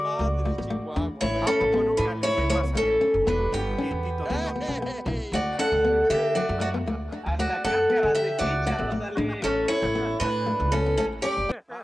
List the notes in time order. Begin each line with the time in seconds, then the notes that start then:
Already playing: D3 F#4 D5
0.19 C#2 A3
0.45 A3
0.58 A1 B3
0.70 A3
0.96 E2 D4
1.21 A1 A3 E4 C#5
1.47 C#4 A4
1.61 A1
1.74 B3
1.97 A2 D4 B4
2.23 A3 E4 C#5
2.38 C#2
2.49 A3 E4 C#5
2.63 B3
2.75 A1 A3 C#4 A4
3.01 C#4
3.14 F#1
3.27 E1 B3 D4 B4
3.52 G1 B3 D4 G4
3.78 C#4
3.91 E2
4.30 D2 B3
4.56 B3
4.68 B1 C#4
4.82 B3
5.06 B1 E4
5.32 D2 A3 F#4 D5
5.59 C#4 A4 F#5
5.72 D2
5.85 B3
6.10 D3 G4 E5
6.35 F#3 F#4 D5
6.49 F#2
6.60 A3 F#4 D5
6.74 B3
6.88 D2 A3
7.12 D4
7.26 D2
7.39 A3 F#4 D5
7.65 F#2 C#4 A4 F#5
7.90 B3
8.03 D3
8.15 G4 E5
8.39 C#2 A3 F#4 D5
8.66 A3 F#4 D5
8.78 A1 B3
8.92 A3
9.17 A1 D4
9.42 A1 C#4 A4, muted nylon-string guitar stroke
9.68 C#4 E4 C#5
9.82 A1
9.95 B3
10.20 A2 D4 B4
10.46 A3
10.60 C#2
10.72 A3 C#4 A4
10.86 B3
10.97 A1 A3 C#4 A4
11.22 C#4 G4 D5
11.37 F#1